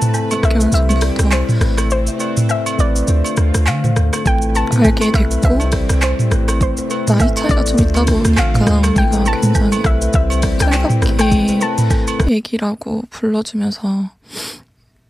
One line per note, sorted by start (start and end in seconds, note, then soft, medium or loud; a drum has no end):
0.00 3.04 C3 medium
0.00 0.42 A3 medium
0.00 0.70 A3 medium
0.00 0.43 C4 medium
0.00 0.44 E4 medium
0.00 0.45 B4 medium
0.00 0.71 B4 medium
0.00 0.08 C5 medium
0.00 0.46 A5 loud
0.00 mid tom medium
0.00 shaker loud
0.14 0.23 A4 medium
0.14 low woodblock medium
0.14 shaker medium
0.31 high agogo medium
0.31 shaker medium
0.42 0.67 B1 loud
0.42 0.72 A3 medium
0.42 0.71 C4 medium
0.42 0.72 E4 medium
0.42 0.52 A4 medium
0.42 0.73 B4 medium
0.42 0.73 E5 loud
0.42 cross-stick loud
0.42 shaker soft
0.60 0.67 B4 medium
0.60 shaker medium
0.71 1.10 C2 loud
0.71 1.55 G3 medium
0.71 1.55 C4 medium
0.71 1.60 C4 medium
0.71 1.60 E4 medium
0.71 1.55 E4 medium
0.71 1.60 G4 medium
0.71 1.56 C5 medium
0.71 1.34 E5 medium
0.71 shaker medium
0.89 0.96 C5 medium
0.89 high agogo medium
0.89 shaker medium
1.01 1.11 D5 medium
1.01 cross-stick medium
1.01 open hi-hat medium
1.01 shaker medium
1.19 1.43 C2 medium
1.19 cross-stick loud
1.19 shaker medium
1.31 1.47 C5 medium
1.31 1.91 C5 loud
1.31 clap medium
1.31 high agogo medium
1.31 low woodblock medium
1.31 shaker medium
1.49 mid tom medium
1.49 shaker soft
1.60 2.09 A1 loud
1.60 2.15 A3 medium
1.60 4.23 A3 medium
1.60 2.16 C4 medium
1.60 3.07 C4 medium
1.60 2.16 E4 medium
1.60 2.17 B4 medium
1.60 cross-stick loud
1.60 shaker medium
1.77 cross-stick medium
1.77 high agogo medium
1.77 shaker loud
1.90 2.52 C5 loud
1.90 shaker medium
2.07 2.14 E5 medium
2.07 shaker medium
2.18 2.74 A3 medium
2.18 2.74 C4 medium
2.18 2.75 E4 medium
2.18 2.75 B4 medium
2.18 2.29 D5 medium
2.18 high agogo medium
2.18 shaker medium
2.37 mid tom medium
2.37 shaker loud
2.49 2.58 C5 medium
2.49 2.64 E5 loud
2.49 low woodblock medium
2.49 shaker medium
2.66 high agogo medium
2.66 shaker medium
2.77 3.02 A1 loud
2.77 3.06 A3 medium
2.77 3.08 C4 medium
2.77 3.08 E4 medium
2.77 2.88 B4 medium
2.77 3.08 B4 medium
2.77 3.70 D5 loud
2.77 shaker soft
2.96 shaker medium
3.07 3.22 D2 loud
3.07 4.24 D3 medium
3.07 4.18 A3 medium
3.07 4.25 C4 medium
3.07 4.18 D4 medium
3.07 4.24 F4 medium
3.07 4.18 F4 medium
3.07 4.19 C5 medium
3.07 3.23 D5 medium
3.07 shaker medium
3.24 high agogo medium
3.24 shaker medium
3.37 3.51 D2 loud
3.37 cross-stick medium
3.37 shaker medium
3.54 3.68 D2 medium
3.54 cross-stick loud
3.54 shaker medium
3.66 3.91 D3 loud
3.66 4.28 F5 medium
3.66 clap medium
3.66 high agogo medium
3.66 low woodblock medium
3.66 shaker medium
3.84 3.90 C5 medium
3.84 mid tom medium
3.84 shaker soft
3.96 4.10 D2 medium
3.96 cross-stick loud
3.96 shaker medium
4.13 4.20 A4 medium
4.13 cross-stick loud
4.13 high agogo medium
4.13 shaker loud
4.24 4.63 A1 loud
4.24 7.75 C3 medium
4.24 4.53 A3 medium
4.24 5.42 A3 medium
4.24 4.53 C4 medium
4.24 4.53 E4 medium
4.24 4.35 A4 medium
4.24 5.42 B4 medium
4.24 4.54 B4 medium
4.24 4.40 G5 loud
4.24 kick loud
4.24 shaker medium
4.42 shaker medium
4.54 5.09 A3 medium
4.54 5.10 C4 medium
4.54 5.10 E4 medium
4.54 4.64 B4 medium
4.54 5.11 B4 medium
4.54 5.10 A5 loud
4.54 high agogo medium
4.54 shaker medium
4.72 4.79 C5 medium
4.72 mid tom medium
4.72 shaker loud
4.84 4.93 A4 medium
4.84 kick medium
4.84 low woodblock medium
4.84 shaker medium
5.01 high agogo medium
5.01 shaker medium
5.13 5.38 B1 medium
5.13 5.43 A3 medium
5.13 5.42 C4 medium
5.13 5.42 E4 medium
5.13 5.23 A4 medium
5.13 5.44 B4 medium
5.13 5.43 E5 medium
5.13 kick medium
5.13 cross-stick loud
5.13 shaker soft
5.31 5.38 B4 medium
5.31 shaker medium
5.42 5.81 C2 loud
5.42 6.25 G3 medium
5.42 6.26 C4 medium
5.42 6.31 C4 medium
5.42 6.31 E4 medium
5.42 6.26 E4 medium
5.42 6.31 G4 medium
5.42 6.26 C5 medium
5.42 6.04 E5 medium
5.42 kick loud
5.42 shaker medium
5.60 5.73 C5 medium
5.60 high agogo medium
5.60 shaker medium
5.72 5.82 D5 medium
5.72 kick medium
5.72 cross-stick medium
5.72 open hi-hat medium
5.72 shaker medium
5.89 6.14 C2 loud
5.89 cross-stick loud
5.89 shaker loud
6.01 6.17 C5 medium
6.01 6.61 C5 medium
6.01 clap medium
6.01 high agogo medium
6.01 low woodblock medium
6.01 shaker medium
6.19 mid tom medium
6.19 shaker medium
6.30 6.79 A1 loud
6.30 6.86 A3 medium
6.30 10.10 A3 medium
6.30 6.86 C4 medium
6.30 7.77 C4 medium
6.30 6.87 E4 medium
6.30 6.87 B4 medium
6.30 cross-stick loud
6.30 shaker medium
6.48 cross-stick medium
6.48 high agogo medium
6.48 shaker loud
6.61 7.22 C5 medium
6.61 kick loud
6.61 shaker medium
6.77 6.85 C5 medium
6.77 shaker medium
6.89 7.45 A3 medium
6.89 7.45 C4 medium
6.89 7.45 E4 medium
6.89 6.99 B4 medium
6.89 7.46 B4 medium
6.89 high agogo medium
6.89 shaker medium
7.07 mid tom medium
7.07 shaker loud
7.20 7.29 A4 medium
7.20 7.51 E5 loud
7.20 kick loud
7.20 low woodblock medium
7.20 shaker medium
7.37 high agogo medium
7.37 shaker medium
7.48 7.73 A1 loud
7.48 7.76 A3 medium
7.48 7.78 C4 medium
7.48 7.79 E4 medium
7.48 7.58 A4 medium
7.48 7.79 B4 medium
7.48 8.41 D5 loud
7.48 kick loud
7.48 shaker soft
7.66 shaker medium
7.77 8.16 D2 loud
7.77 8.95 D3 medium
7.77 8.88 A3 medium
7.77 8.95 C4 medium
7.77 8.88 D4 medium
7.77 8.95 F4 medium
7.77 8.89 F4 medium
7.77 7.94 C5 medium
7.77 8.89 C5 medium
7.77 kick loud
7.77 shaker medium
7.95 high agogo medium
7.95 shaker medium
8.07 kick medium
8.07 cross-stick medium
8.07 open hi-hat medium
8.07 shaker medium
8.25 8.35 D2 loud
8.25 cross-stick loud
8.25 shaker medium
8.36 8.61 A1 loud
8.36 8.93 F5 loud
8.36 clap medium
8.36 high agogo medium
8.36 low woodblock medium
8.36 shaker medium
8.54 8.61 C5 medium
8.54 mid tom medium
8.54 shaker medium
8.67 8.91 D2 medium
8.67 cross-stick loud
8.67 shaker medium
8.83 8.90 A4 medium
8.83 cross-stick medium
8.83 high agogo medium
8.83 shaker loud
8.95 9.34 A1 loud
8.95 12.29 C3 medium
8.95 9.23 A3 medium
8.95 9.23 C4 medium
8.95 9.24 E4 medium
8.95 9.05 A4 medium
8.95 10.13 B4 medium
8.95 9.24 B4 medium
8.95 9.27 G5 loud
8.95 kick loud
8.95 shaker medium
9.12 shaker medium
9.24 9.80 A3 medium
9.24 9.80 C4 medium
9.24 9.81 E4 medium
9.24 9.34 A#4 medium
9.24 9.35 B4 medium
9.24 9.87 A5 loud
9.24 high agogo medium
9.24 shaker medium
9.33 9.84 B4 medium
9.43 9.49 C5 medium
9.43 mid tom medium
9.43 shaker loud
9.55 9.64 A4 medium
9.55 kick medium
9.55 low woodblock medium
9.55 shaker medium
9.72 high agogo medium
9.72 shaker medium
9.83 10.08 B1 loud
9.83 10.13 A3 medium
9.83 10.12 C4 medium
9.83 10.13 E4 medium
9.83 9.93 A4 medium
9.83 10.15 B4 medium
9.83 10.14 E5 medium
9.83 kick loud
9.83 cross-stick loud
9.83 shaker soft
10.01 10.08 B4 medium
10.01 shaker medium
10.13 10.52 C2 loud
10.13 10.96 G3 medium
10.13 10.96 C4 medium
10.13 11.01 C4 medium
10.13 11.01 E4 medium
10.13 10.97 E4 medium
10.13 11.01 G4 medium
10.13 10.97 C5 medium
10.13 10.58 E5 medium
10.13 kick loud
10.13 shaker medium
10.30 10.37 C5 medium
10.30 high agogo medium
10.30 shaker medium
10.42 10.52 D5 medium
10.42 kick medium
10.42 cross-stick medium
10.42 open hi-hat medium
10.42 shaker medium
10.60 10.84 C2 loud
10.60 11.19 G5 loud
10.60 cross-stick loud
10.60 shaker loud
10.71 10.88 C5 medium
10.71 clap medium
10.71 high agogo medium
10.71 low woodblock medium
10.71 shaker medium
10.89 mid tom medium
10.89 shaker soft
11.01 11.50 A1 loud
11.01 11.57 A3 medium
11.01 12.29 A3 medium
11.01 11.57 C4 medium
11.01 11.57 E4 medium
11.01 12.29 B4 medium
11.01 11.58 B4 medium
11.01 cross-stick loud
11.01 shaker medium
11.19 11.63 G5 medium
11.19 cross-stick loud
11.19 high agogo medium
11.19 shaker loud
11.31 kick loud
11.31 shaker medium
11.48 11.55 C5 medium
11.48 shaker medium
11.59 12.15 A3 medium
11.59 12.16 C4 medium
11.59 12.16 E4 medium
11.59 11.69 A#4 medium
11.59 11.70 B4 medium
11.59 12.29 A5 medium
11.59 high agogo medium
11.59 shaker medium
11.68 12.20 B4 medium
11.78 mid tom medium
11.78 shaker loud
11.90 11.99 A4 medium
11.90 kick medium
11.90 low woodblock medium
11.90 shaker medium
12.07 high agogo medium
12.07 shaker medium
12.19 12.29 A1 loud
12.19 12.29 A3 medium
12.19 12.29 C4 medium
12.19 12.29 E4 medium
12.19 12.29 A4 medium
12.19 12.29 B4 medium
12.19 kick loud
12.19 cross-stick loud
12.19 shaker soft